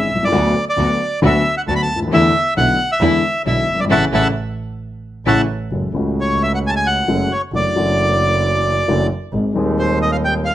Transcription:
0.00 0.24 E5 medium
0.10 0.33 C2 medium
0.15 0.21 B1 medium
0.21 0.27 C2 medium
0.21 0.65 D5 medium
0.27 0.33 C#2 medium
0.32 0.52 D2 medium
0.32 0.52 D3 medium
0.32 0.52 F#3 medium
0.32 0.51 B3 medium
0.32 0.52 B3 medium
0.32 0.52 D4 medium
0.32 0.52 F#4 medium
0.69 1.20 D5 medium
0.76 0.96 D2 medium
0.76 0.97 D2 medium
0.76 0.96 D3 medium
0.76 0.96 F#3 soft
0.76 0.96 B3 soft
0.76 0.97 D4 soft
0.76 0.96 F#4 medium
0.76 0.97 F#4 medium
1.22 1.41 D2 medium
1.22 1.41 D3 medium
1.22 1.41 F#3 medium
1.22 1.41 B3 medium
1.22 1.41 D4 medium
1.22 1.41 F#4 medium
1.26 1.55 E5 medium
1.58 1.62 F#5 medium
1.67 1.86 D2 medium
1.67 1.86 D2 soft
1.67 1.86 D3 soft
1.67 1.86 F#3 soft
1.67 1.86 B3 soft
1.67 1.86 D4 soft
1.67 1.86 F#4 medium
1.67 1.86 F#4 soft
1.67 1.74 A5 medium
1.76 1.82 B5 medium
1.82 2.00 A5 medium
1.90 2.11 D2 medium
1.96 2.01 C#2 soft
2.02 2.07 D2 medium
2.08 2.12 D#2 medium
2.08 2.30 A3 medium
2.12 2.30 E2 medium
2.12 2.31 E2 medium
2.12 2.31 D3 medium
2.12 2.31 E3 medium
2.12 2.31 A3 medium
2.12 2.31 B3 medium
2.12 2.30 D4 medium
2.12 2.30 E4 medium
2.12 2.31 E4 medium
2.12 2.54 E5 medium
2.56 2.75 B1 medium
2.56 2.75 B2 medium
2.56 2.75 D3 soft
2.56 2.75 A3 soft
2.56 2.75 B3 soft
2.56 2.75 D4 soft
2.56 2.75 E4 medium
2.56 2.91 F#5 medium
2.92 3.42 E5 medium
3.00 3.19 E2 loud
3.00 3.20 E2 medium
3.00 3.20 D3 medium
3.00 3.20 E3 medium
3.00 3.19 G#3 medium
3.00 3.20 G#3 medium
3.00 3.20 B3 medium
3.00 3.19 D4 medium
3.00 3.19 E4 medium
3.00 3.20 E4 medium
3.45 3.64 B1 medium
3.45 3.64 B1 soft
3.45 3.64 B2 medium
3.45 3.64 D3 soft
3.45 3.64 G#3 soft
3.45 3.64 B3 soft
3.45 3.64 D4 soft
3.45 3.64 E4 medium
3.45 3.80 E5 medium
3.67 3.88 G1 medium
3.74 3.79 F#1 medium
3.80 3.85 G1 medium
3.80 3.85 D5 medium
3.85 3.90 G#1 medium
3.85 4.06 A1 medium
3.90 4.05 A2 medium
3.90 4.05 C#3 medium
3.90 4.05 E3 medium
3.90 4.04 A3 medium
3.90 4.04 C#4 medium
3.90 4.04 E4 medium
3.90 4.05 E5 medium
3.90 4.05 F#5 medium
3.90 4.05 A5 medium
4.12 4.29 A1 medium
4.12 4.27 A2 medium
4.12 4.27 C#3 medium
4.12 4.27 E3 medium
4.12 4.27 A3 medium
4.12 4.27 C#4 medium
4.12 4.26 E4 medium
4.12 4.28 E5 medium
4.12 4.28 F#5 medium
4.12 4.28 A5 medium
5.26 5.43 A1 medium
5.26 5.41 A2 medium
5.26 5.41 C#3 medium
5.26 5.41 E3 medium
5.26 5.41 A3 medium
5.26 5.41 C#4 medium
5.26 5.41 E4 medium
5.26 5.42 E5 medium
5.26 5.42 F#5 medium
5.26 5.42 A5 medium
5.71 5.91 F#1 soft
5.71 5.91 F#2 soft
5.71 5.91 C#3 soft
5.71 5.91 F#3 soft
5.71 5.91 G#3 soft
5.71 5.91 A3 soft
5.71 5.91 F#4 soft
5.93 7.02 C#2 medium
5.93 7.03 C#2 medium
5.93 7.03 C#3 medium
5.93 7.02 G#3 medium
5.93 7.03 A3 medium
5.93 7.03 F#4 medium
6.21 6.43 C#5 medium
6.43 6.52 E5 medium
6.55 6.59 F#5 medium
6.67 6.71 G#5 medium
6.67 6.74 A5 medium
6.76 6.87 G#5 medium
6.87 7.33 F#5 medium
7.08 7.27 F#1 medium
7.08 7.27 F#2 medium
7.08 7.27 C#3 medium
7.08 7.27 F#3 medium
7.08 7.27 G#3 medium
7.08 7.27 A3 medium
7.08 7.27 F#4 medium
7.32 7.42 C#5 medium
7.52 7.72 F#1 medium
7.52 7.72 F#2 soft
7.52 7.72 E3 soft
7.52 7.72 F#3 soft
7.52 7.72 A3 soft
7.52 7.72 D4 soft
7.52 7.72 F#4 soft
7.52 9.07 D5 medium
7.74 8.82 F#1 medium
7.74 8.82 F#2 medium
7.74 8.81 E3 medium
7.74 8.82 F#3 medium
7.74 8.82 A3 medium
7.74 8.82 D4 medium
7.78 8.83 F#4 medium
8.88 9.06 F#1 medium
8.88 9.07 F#2 medium
8.88 9.07 E3 medium
8.88 9.07 F#3 medium
8.88 9.06 A3 medium
8.88 9.07 D4 medium
8.88 9.07 F#4 medium
9.33 9.51 G#1 medium
9.33 9.51 G#1 soft
9.33 9.51 G#2 soft
9.33 9.51 D#3 soft
9.33 9.51 G#3 soft
9.33 9.51 C4 soft
9.33 9.52 G#4 soft
9.54 10.55 D#1 medium
9.54 10.55 D#2 medium
9.54 10.55 D#3 medium
9.54 10.55 G#3 medium
9.54 10.55 C4 medium
9.54 10.55 G#4 medium
9.79 9.99 C5 medium
10.02 10.11 D#5 medium
10.12 10.17 F5 medium
10.25 10.34 G5 medium
10.45 10.55 F5 medium

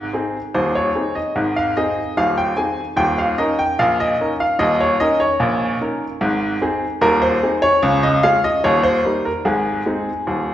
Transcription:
0.13 0.36 C4 soft
0.13 0.36 D#4 soft
0.13 0.36 G#4 soft
0.54 0.89 D#1 medium
0.54 0.89 D#2 medium
0.54 0.75 C5 medium
0.75 1.14 C#5 medium
0.95 1.18 C4 soft
0.95 1.18 D#4 soft
0.95 1.18 G#4 soft
1.15 1.54 D#5 medium
1.36 1.70 G#1 medium
1.36 1.70 G#2 medium
1.56 1.76 F5 medium
1.77 1.99 C4 soft
1.77 1.99 D#4 soft
1.77 1.99 G#4 soft
1.77 2.15 D#5 medium
2.17 2.51 D#1 medium
2.17 2.52 D#2 medium
2.17 2.37 F5 medium
2.38 2.57 G5 medium
2.57 2.79 C4 soft
2.57 2.80 D#4 soft
2.57 2.80 G#4 soft
2.57 2.89 G#5 medium
2.96 3.31 D#1 medium
2.96 3.32 D#2 medium
2.96 3.17 G5 medium
3.18 3.38 F5 medium
3.38 3.60 C#4 soft
3.38 3.61 D#4 soft
3.38 3.61 A#4 medium
3.38 3.58 D#5 medium
3.59 3.79 G5 medium
3.79 4.13 A#1 medium
3.79 4.13 A#2 medium
3.79 3.99 F5 medium
4.00 4.32 D#5 medium
4.20 4.42 C#4 soft
4.20 4.42 D#4 soft
4.20 4.43 A#4 soft
4.40 4.60 F5 medium
4.59 4.93 D#1 medium
4.59 4.94 D#2 medium
4.59 4.79 D#5 medium
4.80 5.00 C#5 medium
5.00 5.22 C#4 soft
5.00 5.23 D#4 medium
5.00 5.23 A#4 soft
5.00 5.20 D#5 medium
5.20 5.77 C#5 medium
5.40 5.74 A#1 medium
5.40 5.74 A#2 medium
5.81 6.03 C#4 soft
5.81 6.03 D#4 soft
5.81 6.04 A#4 soft
6.21 6.55 G#1 medium
6.21 6.55 G#2 medium
6.61 6.83 C4 medium
6.61 6.84 D#4 soft
6.61 6.84 G#4 medium
7.01 7.36 D#1 medium
7.01 7.36 D#2 medium
7.01 7.22 A#4 loud
7.22 7.54 C5 medium
7.43 7.65 C4 soft
7.43 7.65 D#4 medium
7.43 7.65 G#4 medium
7.62 8.00 C#5 loud
7.83 8.17 C#2 medium
7.83 8.17 C#3 medium
8.03 8.23 D#5 medium
8.23 8.46 G#3 medium
8.23 8.46 C#4 medium
8.23 8.46 F4 medium
8.23 8.43 F5 loud
8.44 8.64 D#5 medium
8.64 8.98 D#1 medium
8.64 8.98 D#2 medium
8.64 8.84 C#5 medium
8.83 9.22 C5 medium
9.05 9.27 G3 soft
9.05 9.28 A#3 soft
9.05 9.28 D#4 soft
9.25 9.45 A#4 medium
9.45 9.80 G#1 medium
9.45 9.80 G#2 medium
9.45 10.54 G#4 medium
9.86 10.09 G#3 soft
9.86 10.09 C4 soft
9.86 10.09 D#4 soft
10.27 10.54 D#1 medium
10.27 10.54 D#2 medium

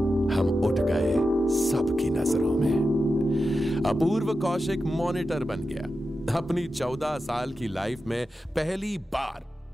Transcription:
0.00 1.07 F2 medium
0.00 1.07 A3 medium
0.00 1.08 C4 medium
0.00 1.08 D4 medium
0.00 0.44 G4 medium
0.41 0.63 F4 medium
0.41 0.63 B4 medium
0.64 0.77 G4 medium
0.64 0.77 C5 medium
0.78 1.00 A4 soft
0.78 1.00 D5 medium
1.02 1.15 E4 medium
1.02 1.37 A4 medium
1.14 2.22 B3 medium
1.14 2.22 D4 medium
1.14 2.23 E4 medium
1.14 2.23 G4 medium
2.26 2.62 B3 medium
2.26 2.63 D4 medium
2.26 2.63 E4 medium
2.26 2.64 A4 medium
2.59 6.17 D3 medium
2.59 6.19 A3 medium
2.64 6.22 C4 medium
2.64 6.25 E4 medium
2.69 6.28 F4 medium
2.69 6.30 G4 medium

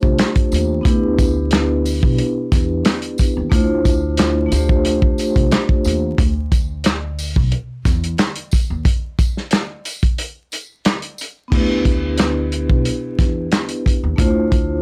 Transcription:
0.00 0.16 C2 medium
0.00 0.79 A3 medium
0.00 0.80 D4 medium
0.00 0.81 F4 medium
0.00 0.82 G4 medium
0.00 0.83 C5 medium
0.00 kick loud
0.18 snare loud
0.18 clap loud
0.18 closed hi-hat medium
0.36 kick loud
0.36 closed hi-hat medium
0.52 0.81 D#2 loud
0.52 closed hi-hat medium
0.52 tambourine medium
0.81 1.99 D2 loud
0.81 3.46 B3 medium
0.81 3.47 D4 medium
0.81 kick loud
0.86 3.48 E4 medium
0.86 3.49 G4 medium
0.86 closed hi-hat medium
0.90 3.50 B4 medium
1.19 kick loud
1.19 closed hi-hat medium
1.19 tambourine medium
1.51 snare loud
1.51 clap loud
1.51 closed hi-hat loud
1.85 open hi-hat medium
1.85 tambourine medium
2.03 2.16 B1 medium
2.03 kick medium
2.18 closed hi-hat medium
2.52 2.81 E2 loud
2.52 kick loud
2.52 snare soft
2.52 closed hi-hat medium
2.52 tambourine medium
2.85 snare loud
2.85 clap loud
2.85 closed hi-hat medium
3.02 closed hi-hat medium
3.18 kick medium
3.18 closed hi-hat medium
3.18 tambourine medium
3.37 3.50 D#2 medium
3.49 4.48 D2 loud
3.49 4.45 A3 medium
3.49 4.47 D4 medium
3.49 4.52 E4 medium
3.49 4.49 F4 medium
3.49 kick loud
3.49 closed hi-hat loud
3.54 4.53 C5 medium
3.85 kick medium
3.85 closed hi-hat medium
3.85 tambourine medium
4.17 snare loud
4.17 clap medium
4.17 closed hi-hat loud
4.46 6.12 A3 medium
4.46 6.13 D4 medium
4.51 5.10 D2 loud
4.51 6.15 F4 medium
4.51 6.16 G4 medium
4.51 closed hi-hat medium
4.51 tambourine medium
4.55 6.17 C5 medium
4.69 kick loud
4.85 closed hi-hat medium
5.02 kick loud
5.18 closed hi-hat medium
5.18 tambourine medium
5.36 5.50 C2 medium
5.36 kick loud
5.36 closed hi-hat medium
5.51 snare loud
5.51 clap loud
5.51 closed hi-hat medium
5.69 kick loud
5.84 6.14 D#2 loud
5.84 closed hi-hat medium
5.84 tambourine medium
6.18 7.32 D2 loud
6.18 kick loud
6.18 closed hi-hat medium
6.52 kick medium
6.52 closed hi-hat medium
6.52 tambourine medium
6.84 snare loud
6.84 clap loud
6.84 closed hi-hat loud
7.19 open hi-hat medium
7.19 tambourine medium
7.36 7.50 B1 medium
7.36 kick loud
7.52 closed hi-hat medium
7.85 8.14 E2 loud
7.85 kick medium
7.85 snare soft
7.85 closed hi-hat medium
7.85 tambourine medium
8.04 closed hi-hat medium
8.18 snare loud
8.18 clap loud
8.18 closed hi-hat medium
8.36 closed hi-hat medium
8.52 kick medium
8.52 closed hi-hat medium
8.52 tambourine medium
8.70 8.83 D#2 medium
8.85 kick loud
8.85 closed hi-hat loud
9.19 kick loud
9.19 closed hi-hat medium
9.19 tambourine medium
9.37 snare soft
9.51 snare loud
9.51 clap loud
9.51 closed hi-hat loud
9.85 closed hi-hat medium
9.85 tambourine medium
10.03 kick medium
10.03 closed hi-hat soft
10.18 closed hi-hat medium
10.52 closed hi-hat medium
10.52 tambourine medium
10.85 snare loud
10.85 clap loud
10.85 closed hi-hat medium
11.02 closed hi-hat medium
11.18 closed hi-hat medium
11.18 tambourine medium
11.48 14.13 B3 medium
11.48 14.14 D4 medium
11.48 kick loud
11.48 crash medium
11.52 12.66 D2 loud
11.52 14.15 E4 medium
11.52 14.16 G4 medium
11.57 14.17 B4 medium
11.85 kick medium
11.85 closed hi-hat medium
12.18 snare loud
12.18 clap medium
12.18 closed hi-hat loud
12.52 closed hi-hat medium
12.69 12.83 B1 medium
12.69 kick medium
12.85 closed hi-hat medium
13.19 13.47 E2 medium
13.19 kick loud
13.19 snare soft
13.19 closed hi-hat medium
13.52 snare loud
13.52 clap loud
13.52 closed hi-hat medium
13.69 closed hi-hat medium
13.86 kick medium
13.86 closed hi-hat medium
14.04 14.17 D#2 medium
14.16 14.82 D2 loud
14.16 14.82 A3 medium
14.16 14.82 D4 medium
14.16 14.82 E4 medium
14.16 14.82 F4 medium
14.16 kick loud
14.16 closed hi-hat medium
14.20 14.82 C5 medium
14.52 kick medium
14.52 closed hi-hat medium

